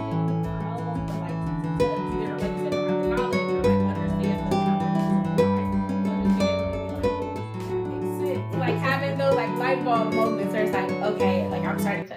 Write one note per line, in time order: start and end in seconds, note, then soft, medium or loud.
0.00 1.46 A2 medium
0.00 0.27 C#4 medium
0.00 1.42 E4 medium
0.00 0.60 A4 medium
0.11 0.43 E3 soft
0.28 0.94 C#4 medium
0.44 0.77 E3 soft
0.60 1.12 A3 soft
0.78 1.28 E3 soft
0.95 1.79 C#4 medium
1.14 1.80 A3 soft
1.29 1.62 E3 soft
1.46 1.79 D3 soft
1.64 1.79 E3 soft
1.80 3.61 D3 medium
1.80 2.39 B4 medium
1.96 2.40 F#3 soft
2.11 2.56 F#4 soft
2.26 3.17 D4 medium
2.40 2.87 F#3 soft
2.40 2.71 A4 medium
2.57 3.02 F#4 soft
2.72 3.17 D5 medium
2.88 3.32 F#3 soft
3.03 3.47 F#4 soft
3.17 3.63 D4 soft
3.17 3.32 B4 medium
3.33 3.63 F#3 soft
3.33 3.62 C#5 loud
3.48 3.64 F#4 medium
3.64 5.36 G2 medium
3.64 4.20 B4 medium
3.80 4.23 G3 soft
3.95 4.37 E3 medium
4.10 4.94 E4 medium
4.23 4.65 G3 soft
4.23 4.51 A4 medium
4.38 4.79 E3 soft
4.51 5.36 G4 medium
4.66 5.08 G3 medium
4.80 5.23 E3 medium
4.95 5.40 E4 medium
5.10 5.40 G3 medium
5.24 5.40 E3 medium
5.38 6.36 G2 medium
5.38 6.02 B4 loud
5.56 6.06 A3 medium
5.72 6.24 G3 soft
5.89 6.40 C#4 medium
6.05 6.40 A3 soft
6.05 6.38 A4 medium
6.25 6.40 G3 medium
6.40 7.33 F#2 medium
6.40 7.01 D5 loud
6.59 7.03 A3 soft
6.73 7.03 A4 soft
6.89 7.36 D4 soft
7.03 7.36 A3 soft
7.03 7.21 B4 medium
7.22 7.34 A4 soft
7.36 8.32 A2 soft
7.36 8.95 A4 medium
7.54 8.00 F#3 soft
7.69 8.18 F#4 soft
7.85 8.34 D4 soft
8.02 8.34 F#3 soft
8.19 8.35 F#4 soft
8.35 9.28 A2 soft
8.53 8.99 E3 soft
8.68 9.15 E4 soft
8.85 9.32 C#4 soft
9.00 9.32 E3 soft
9.16 9.31 E4 soft
9.31 11.17 D3 medium
9.31 9.92 B4 medium
9.47 9.95 F#3 soft
9.65 10.10 F#4 soft
9.81 10.73 D4 soft
9.95 10.42 F#3 soft
9.95 10.11 A4 medium
10.12 10.57 F#4 soft
10.12 10.25 C#5 medium
10.25 10.71 D5 medium
10.43 10.88 F#3 soft
10.58 11.03 F#4 soft
10.73 11.21 D4 soft
10.73 10.88 B4 medium
10.89 11.20 F#3 soft
10.89 11.19 C#5 medium
11.04 11.20 F#4 soft
11.20 12.02 G2 soft
11.20 11.77 B4 medium
11.35 11.79 G3 soft
11.51 11.93 E3 soft
11.65 12.02 E4 soft
11.78 12.02 G3 soft
11.78 12.02 A4 medium
11.94 12.02 E3 soft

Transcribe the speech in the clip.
deal with them on our own, but like uh, either like you said don't have the knowledge or like mm-hmm. understand the inner workings or why. So just being able to be like, that makes sense. Like having those like light bulb moments where it's like, okay, like I'm starting to